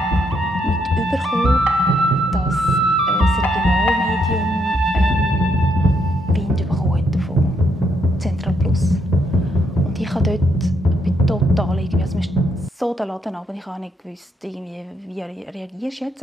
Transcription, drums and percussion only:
0.02 taiko high medium
0.11 taiko medium
0.11 taiko low-mid medium
0.11 taiko high medium
0.33 taiko low-mid medium
0.46 taiko high soft
0.55 taiko high medium
0.68 taiko low-mid loud
0.90 taiko low-mid medium
0.90 taiko high soft
0.99 taiko high medium
1.35 taiko high soft
1.44 taiko medium
1.44 taiko mid medium
1.44 taiko high medium
1.66 taiko rim medium
1.79 taiko high medium
1.88 taiko mid loud
1.88 taiko high medium
2.11 taiko mid medium
2.23 taiko high soft
2.32 taiko medium
2.32 taiko high medium
2.46 taiko mid medium
2.68 taiko mid loud
2.68 taiko high soft
2.77 taiko high medium
3.12 taiko high soft
3.21 taiko medium
3.21 taiko low-mid medium
3.21 taiko high medium
3.44 taiko rim medium
3.56 taiko high medium
3.65 taiko medium
3.65 taiko low-mid medium
3.65 taiko high medium
3.88 taiko rim medium
4.00 taiko high soft
4.08 taiko low-mid medium
4.08 taiko high medium
4.21 taiko low-mid medium
4.30 taiko low-mid medium
4.43 taiko high medium
4.52 taiko high medium
4.74 taiko medium
4.87 taiko high soft
4.96 taiko loud
4.96 taiko low-mid medium
4.96 taiko mid medium
4.96 taiko high medium
5.10 taiko low-mid medium
5.10 taiko mid medium
5.19 taiko low-mid medium
5.19 taiko mid medium
5.32 taiko low-mid medium
5.32 taiko mid medium
5.32 taiko high medium
5.40 taiko low-mid medium
5.40 taiko mid medium
5.40 taiko high medium
5.54 taiko low-mid medium
5.54 taiko mid medium
5.62 taiko low-mid medium
5.62 taiko mid medium
5.76 taiko low-mid medium
5.76 taiko mid medium
5.76 taiko high medium
5.84 taiko medium
5.84 taiko low-mid loud
5.84 taiko mid medium
5.84 taiko high medium
6.06 taiko high medium
6.29 taiko low-mid medium
6.29 taiko mid medium
6.29 taiko high medium
6.50 taiko low-mid medium
6.50 taiko mid loud
6.64 taiko high medium
6.72 taiko low-mid medium
6.72 taiko mid medium
6.72 taiko high medium
6.85 taiko low-mid medium
6.85 taiko mid medium
6.94 taiko low-mid medium
6.94 taiko mid medium
6.94 taiko high soft
7.07 taiko low-mid medium
7.07 taiko mid medium
7.07 taiko high soft
7.15 taiko high medium
7.36 taiko low-mid medium
7.36 taiko mid medium
7.36 taiko high soft
7.59 taiko low-mid medium
7.59 taiko mid medium
7.59 taiko high medium
7.81 taiko low-mid medium
7.81 taiko mid medium
7.81 taiko high medium
7.94 taiko high medium
8.03 taiko low-mid medium
8.03 taiko mid medium
8.03 taiko high medium
8.26 taiko high soft
8.39 taiko high medium
8.47 taiko low-mid medium
8.47 taiko mid medium
8.47 taiko high medium
8.60 taiko low-mid medium
8.60 taiko mid medium
8.69 taiko low-mid medium
8.69 taiko mid medium
8.69 taiko high medium
8.82 taiko low-mid medium
8.82 taiko mid medium
8.82 taiko high medium
8.91 taiko high medium
9.12 taiko low-mid medium
9.12 taiko mid medium
9.12 taiko high medium
9.33 taiko low-mid medium
9.33 taiko mid medium
9.33 taiko high medium
9.55 taiko low-mid medium
9.55 taiko mid medium
9.55 taiko high medium
9.68 taiko high medium
9.76 taiko low-mid medium
9.76 taiko mid medium
9.76 taiko high medium
9.98 taiko high soft
10.11 taiko high medium
10.20 taiko low-mid medium
10.20 taiko mid medium
10.20 taiko high medium
10.42 taiko low-mid medium
10.42 taiko mid medium
10.42 taiko high soft
10.54 taiko low-mid medium
10.54 taiko mid medium
10.54 taiko high medium
10.63 taiko high medium
10.85 taiko low-mid loud
10.85 taiko mid medium
10.85 taiko high medium
11.06 taiko high medium
11.20 taiko low-mid loud
11.20 taiko mid medium
11.28 taiko high medium
11.41 taiko low-mid medium
11.41 taiko mid medium
11.41 taiko high soft
11.50 taiko low-mid medium
11.50 taiko mid medium
11.50 taiko high medium
11.71 taiko high soft
11.84 taiko high soft
11.92 taiko low-mid medium
11.92 taiko mid medium
11.92 taiko high medium
12.14 taiko high medium
12.28 taiko high medium
12.36 taiko low-mid medium
12.36 taiko mid loud
12.36 taiko high medium
12.58 taiko high soft

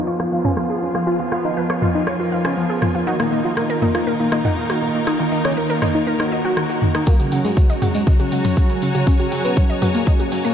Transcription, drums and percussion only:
0.20 cross-stick soft
0.45 mid tom medium
0.57 cross-stick soft
0.95 cross-stick soft
1.32 cross-stick soft
1.70 cross-stick soft
1.82 mid tom medium
2.07 cross-stick soft
2.45 cross-stick soft
2.82 cross-stick soft
2.82 mid tom medium
3.20 cross-stick soft
3.57 cross-stick soft
3.82 mid tom medium
3.95 cross-stick soft
4.32 cross-stick soft
4.45 mid tom medium
4.70 cross-stick soft
5.07 cross-stick soft
5.45 cross-stick soft
5.82 cross-stick soft
5.82 mid tom medium
6.20 cross-stick soft
6.57 cross-stick soft
6.82 mid tom medium
6.95 cross-stick soft
7.06 kick loud
7.06 closed hi-hat soft
7.06 tambourine medium
7.20 closed hi-hat soft
7.20 tambourine soft
7.32 open hi-hat loud
7.45 closed hi-hat soft
7.45 tambourine medium
7.57 kick loud
7.57 closed hi-hat soft
7.57 tambourine medium
7.70 closed hi-hat soft
7.70 tambourine soft
7.82 mid tom medium
7.82 open hi-hat medium
7.95 closed hi-hat soft
7.95 tambourine medium
8.07 kick loud
8.07 closed hi-hat soft
8.07 tambourine medium
8.20 closed hi-hat soft
8.20 tambourine soft
8.32 open hi-hat loud
8.45 closed hi-hat soft
8.45 mid tom medium
8.45 tambourine medium
8.57 kick loud
8.57 closed hi-hat soft
8.57 tambourine medium
8.69 closed hi-hat soft
8.69 tambourine soft
8.82 open hi-hat medium
8.95 closed hi-hat soft
8.95 tambourine medium
9.07 kick loud
9.07 closed hi-hat soft
9.07 tambourine medium
9.20 closed hi-hat soft
9.20 tambourine soft
9.32 open hi-hat loud
9.45 closed hi-hat soft
9.45 tambourine medium
9.57 kick loud
9.57 closed hi-hat soft
9.57 tambourine medium
9.70 closed hi-hat soft
9.70 tambourine soft
9.82 mid tom medium
9.82 open hi-hat medium
9.95 closed hi-hat soft
9.95 tambourine medium
10.07 kick loud
10.07 closed hi-hat soft
10.07 tambourine medium
10.20 closed hi-hat soft
10.20 tambourine soft
10.32 open hi-hat loud
10.45 closed hi-hat soft
10.45 tambourine medium

